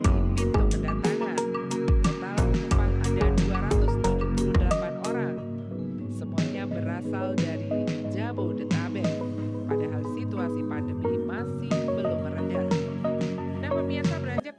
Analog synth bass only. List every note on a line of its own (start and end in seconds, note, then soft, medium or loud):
0.04 0.50 F#1 loud
0.54 1.00 G#1 loud
2.38 2.53 A#1 medium
2.71 3.17 F#1 loud
3.21 3.67 F#1 loud
3.71 4.01 G#1 loud
4.04 4.50 F#1 loud
4.55 4.70 E1 medium